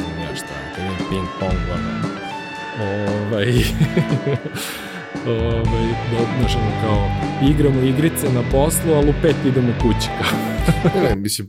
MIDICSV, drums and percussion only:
0, 0, Header, 1, 2, 480
1, 0, Start_track
1, 0, Key_signature, 3, "major"
1, 0, Tempo, 518583
1, 1393, Time_signature, 4, 2, 24, 8
1, 10312, End_track
2, 0, Start_track
2, 0, Title_t, "Drums"
2, 206, Note_on_c, 9, 51, 68
2, 298, Note_off_c, 9, 51, 0
2, 436, Note_on_c, 9, 51, 88
2, 528, Note_off_c, 9, 51, 0
2, 678, Note_on_c, 9, 51, 75
2, 770, Note_off_c, 9, 51, 0
2, 913, Note_on_c, 9, 51, 89
2, 924, Note_on_c, 9, 38, 104
2, 1006, Note_off_c, 9, 51, 0
2, 1017, Note_off_c, 9, 38, 0
2, 1158, Note_on_c, 9, 51, 74
2, 1251, Note_off_c, 9, 51, 0
2, 1290, Note_on_c, 9, 38, 31
2, 1382, Note_off_c, 9, 38, 0
2, 1395, Note_on_c, 9, 36, 107
2, 1397, Note_on_c, 9, 51, 91
2, 1488, Note_off_c, 9, 36, 0
2, 1490, Note_off_c, 9, 51, 0
2, 1637, Note_on_c, 9, 51, 73
2, 1730, Note_off_c, 9, 51, 0
2, 1874, Note_on_c, 9, 51, 97
2, 1885, Note_on_c, 9, 38, 118
2, 1966, Note_off_c, 9, 51, 0
2, 1977, Note_off_c, 9, 38, 0
2, 2122, Note_on_c, 9, 51, 73
2, 2215, Note_off_c, 9, 51, 0
2, 2360, Note_on_c, 9, 51, 89
2, 2453, Note_off_c, 9, 51, 0
2, 2603, Note_on_c, 9, 51, 66
2, 2696, Note_off_c, 9, 51, 0
2, 2837, Note_on_c, 9, 51, 94
2, 2848, Note_on_c, 9, 38, 110
2, 2930, Note_off_c, 9, 51, 0
2, 2941, Note_off_c, 9, 38, 0
2, 3080, Note_on_c, 9, 51, 66
2, 3172, Note_off_c, 9, 51, 0
2, 3312, Note_on_c, 9, 36, 105
2, 3314, Note_on_c, 9, 51, 84
2, 3404, Note_off_c, 9, 36, 0
2, 3407, Note_off_c, 9, 51, 0
2, 3555, Note_on_c, 9, 51, 68
2, 3647, Note_off_c, 9, 51, 0
2, 3784, Note_on_c, 9, 51, 97
2, 3796, Note_on_c, 9, 38, 108
2, 3877, Note_off_c, 9, 51, 0
2, 3888, Note_off_c, 9, 38, 0
2, 4030, Note_on_c, 9, 51, 65
2, 4122, Note_off_c, 9, 51, 0
2, 4265, Note_on_c, 9, 51, 88
2, 4358, Note_off_c, 9, 51, 0
2, 4508, Note_on_c, 9, 51, 78
2, 4601, Note_off_c, 9, 51, 0
2, 4764, Note_on_c, 9, 38, 61
2, 4856, Note_off_c, 9, 38, 0
2, 4991, Note_on_c, 9, 45, 90
2, 5084, Note_off_c, 9, 45, 0
2, 5102, Note_on_c, 9, 43, 92
2, 5194, Note_off_c, 9, 43, 0
2, 5230, Note_on_c, 9, 36, 107
2, 5234, Note_on_c, 9, 49, 127
2, 5234, Note_on_c, 9, 57, 87
2, 5323, Note_off_c, 9, 36, 0
2, 5326, Note_off_c, 9, 49, 0
2, 5326, Note_off_c, 9, 57, 0
2, 5482, Note_on_c, 9, 57, 68
2, 5575, Note_off_c, 9, 57, 0
2, 5719, Note_on_c, 9, 57, 90
2, 5731, Note_on_c, 9, 38, 115
2, 5812, Note_off_c, 9, 57, 0
2, 5823, Note_off_c, 9, 38, 0
2, 5953, Note_on_c, 9, 36, 105
2, 5963, Note_on_c, 9, 57, 104
2, 6046, Note_off_c, 9, 36, 0
2, 6056, Note_off_c, 9, 57, 0
2, 6199, Note_on_c, 9, 57, 85
2, 6292, Note_off_c, 9, 57, 0
2, 6434, Note_on_c, 9, 36, 95
2, 6440, Note_on_c, 9, 57, 61
2, 6526, Note_off_c, 9, 36, 0
2, 6533, Note_off_c, 9, 57, 0
2, 6679, Note_on_c, 9, 57, 76
2, 6690, Note_on_c, 9, 38, 114
2, 6772, Note_off_c, 9, 57, 0
2, 6783, Note_off_c, 9, 38, 0
2, 6914, Note_on_c, 9, 36, 114
2, 6918, Note_on_c, 9, 57, 63
2, 7007, Note_off_c, 9, 36, 0
2, 7011, Note_off_c, 9, 57, 0
2, 7160, Note_on_c, 9, 57, 80
2, 7252, Note_off_c, 9, 57, 0
2, 7397, Note_on_c, 9, 57, 65
2, 7490, Note_off_c, 9, 57, 0
2, 7636, Note_on_c, 9, 57, 92
2, 7647, Note_on_c, 9, 38, 127
2, 7728, Note_off_c, 9, 57, 0
2, 7739, Note_off_c, 9, 38, 0
2, 7875, Note_on_c, 9, 36, 103
2, 7877, Note_on_c, 9, 57, 63
2, 7968, Note_off_c, 9, 36, 0
2, 7970, Note_off_c, 9, 57, 0
2, 8112, Note_on_c, 9, 57, 90
2, 8205, Note_off_c, 9, 57, 0
2, 8352, Note_on_c, 9, 36, 99
2, 8352, Note_on_c, 9, 57, 68
2, 8445, Note_off_c, 9, 36, 0
2, 8445, Note_off_c, 9, 57, 0
2, 8587, Note_on_c, 9, 57, 88
2, 8598, Note_on_c, 9, 38, 122
2, 8679, Note_off_c, 9, 57, 0
2, 8690, Note_off_c, 9, 38, 0
2, 8830, Note_on_c, 9, 57, 63
2, 8922, Note_off_c, 9, 57, 0
2, 9070, Note_on_c, 9, 57, 86
2, 9073, Note_on_c, 9, 36, 114
2, 9163, Note_off_c, 9, 57, 0
2, 9165, Note_off_c, 9, 36, 0
2, 9309, Note_on_c, 9, 57, 66
2, 9402, Note_off_c, 9, 57, 0
2, 9554, Note_on_c, 9, 57, 87
2, 9565, Note_on_c, 9, 38, 126
2, 9647, Note_off_c, 9, 57, 0
2, 9658, Note_off_c, 9, 38, 0
2, 9796, Note_on_c, 9, 36, 111
2, 9802, Note_on_c, 9, 57, 104
2, 9889, Note_off_c, 9, 36, 0
2, 9895, Note_off_c, 9, 57, 0
2, 10036, Note_on_c, 9, 57, 87
2, 10128, Note_off_c, 9, 57, 0
2, 10167, Note_on_c, 9, 38, 33
2, 10260, Note_off_c, 9, 38, 0
2, 10267, Note_on_c, 9, 57, 61
2, 10272, Note_on_c, 9, 36, 90
2, 10312, Note_off_c, 9, 36, 0
2, 10312, Note_off_c, 9, 57, 0
2, 10312, End_track
0, 0, End_of_file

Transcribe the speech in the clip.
znam ja šta, kad vidim ping pong, ono, ovaj, ovaj, do, znaš, ono kao, igramo igrice na poslu, ali u pet idemo kući, kao. ne, ne, mislim,